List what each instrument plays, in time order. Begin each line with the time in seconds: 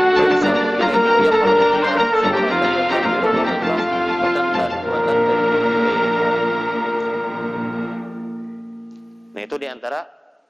Already playing: harp D3 A3 A4 D5, viola section A3, french horn section F#4, oboe F#4, flute F#5, violin section F#5
0.09 harp D4
0.15 double bass section D2, cello section D3, violin section A5
0.25 harp A3
0.30 cello section D3, violin section A5
0.42 double bass section G1, harp G2, cello section G2, viola section A#3, french horn section D4, oboe D4, violin section D5 A#5, flute D5
0.55 cello section G2, harp D3, violin section A#5
0.75 harp D4, french horn section F4
0.80 cello section G2, oboe F4, violin section F5 A#5, flute F5
0.92 double bass section G1, cello section G2, french horn section A#4, oboe A#4, harp D5, violin section A#5, flute A#5
1.05 cello section G2, violin section G5
1.09 harp A#3
1.18 double bass section G1, cello section G2, violin section A#5
1.26 harp D3
1.30 cello section G2, french horn section A4, oboe A4, violin section A5 A#5, flute A5
1.43 double bass section G1, harp G2, cello section G2, viola section D4, french horn section A#4, oboe A#4, violin section A#5, flute A#5
1.57 cello section G2, violin section A#5
1.61 harp A#3
1.70 double bass section G1, cello section G2, violin section G5
1.79 harp D4, french horn section C5, violin section C6, flute C6
1.83 cello section G2, oboe C5, violin section A#5
1.95 double bass section G1, cello section G2, viola section A#3, french horn section A#4, oboe A#4, harp D5, violin section A#5, flute A#5
1.99 violin section A#5
2.12 harp A#3, french horn section A4, oboe A4, flute A5, violin section A5
2.23 double bass section G1, cello section G2, violin section A#5
2.31 harp D3, french horn section G4, oboe G4, flute G5, violin section G5
2.36 cello section G2, violin section A#5
2.49 double bass section F1, timpani F2, harp F2, cello section F2, viola section C4, french horn section F4, oboe F4, flute F5, violin section F5 A#5
2.63 cello section F2, violin section A#5
2.86 harp D4, french horn section G4, violin section A#5
2.91 cello section F2, oboe G4, flute G5, violin section G5
3.03 double bass section F1, cello section F2, viola section A#3, french horn section F4, oboe F4, harp D5, flute F5, violin section F5 A#5
3.19 cello section F2, harp A#3, violin section F5, flute A5
3.24 french horn section A4, oboe A4, violin section A5
3.33 double bass section F1, cello section F2, violin section A#5
3.43 harp F3, french horn section G4, oboe G4, flute G5, violin section G5
3.47 cello section F2, violin section A#5
3.62 double bass section F1, harp F2, cello section F2, timpani F2, viola section A3, french horn section F4, oboe F4, flute F5, violin section F5 A5
3.78 cello section F2, timpani F2, harp C3, violin section A5
3.88 double bass section F1, timpani F2, violin section G5
3.93 cello section F2
3.98 timpani F2, harp G4
4.07 timpani F2, cello section F2, violin section A5
4.15 timpani F2
4.21 double bass section F1, cello section F2, viola section C4, harp C5, violin section A5
4.26 timpani F2
4.35 timpani F2
4.42 timpani F2, harp A3
4.53 double bass section F1, timpani F2, cello section F2, violin section A5
4.62 timpani F2, harp C3
4.69 cello section F2, timpani F2, violin section A5
4.83 double bass section A#1, timpani A#2, harp A#2, cello section A#2, viola section D4 A#4, french horn section A#4, oboe A#4, violin section A#4 A#5, flute A#5
4.91 timpani A#2, harp A#3
4.98 timpani A#2, harp F4
5.05 timpani A#2, harp D5
5.11 timpani A#2, harp F5
5.18 timpani A#2
5.25 timpani A#2
5.32 timpani A#2
5.39 timpani A#2
5.46 timpani A#2
5.53 timpani A#2
5.60 timpani A#2
5.67 timpani A#2
5.74 timpani A#2
5.80 timpani A#2
5.87 timpani A#2
5.93 timpani A#2
6.01 timpani A#2
6.07 timpani A#2
6.15 timpani A#2
6.22 timpani A#2
6.29 timpani A#2
6.36 timpani A#2
6.43 timpani A#2
6.50 timpani A#2
6.57 timpani A#2
6.64 timpani A#2
6.71 timpani A#2
6.78 timpani A#2
6.86 timpani A#2
6.93 timpani A#2
7.00 timpani A#2
7.07 timpani A#2
7.14 timpani A#2
7.21 timpani A#2
7.28 timpani A#2
7.34 timpani A#2
7.41 timpani A#2
7.48 timpani A#2
7.56 timpani A#2
7.63 timpani A#2
7.70 timpani A#2
7.77 timpani A#2
7.84 timpani A#2